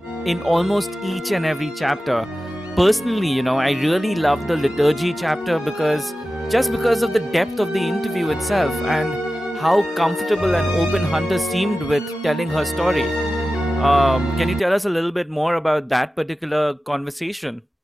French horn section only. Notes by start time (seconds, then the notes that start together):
0.00 A#4
2.13 F#3
2.83 F#3
3.52 F#3
4.19 A#3
5.23 A#3
5.57 B3
6.24 A#4
7.58 A#3
8.27 A#4
9.65 D#4
10.39 F#4
11.09 F#4
12.48 D#4
13.55 A#3
13.91 A#3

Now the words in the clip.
in almost each and every chapter. Personally you know i really love the liturgy chapter because just because of the depth of the interview itself and how comfortable and open hunter seemed with telling her story um, can you tell us a little bit more about that particular conversation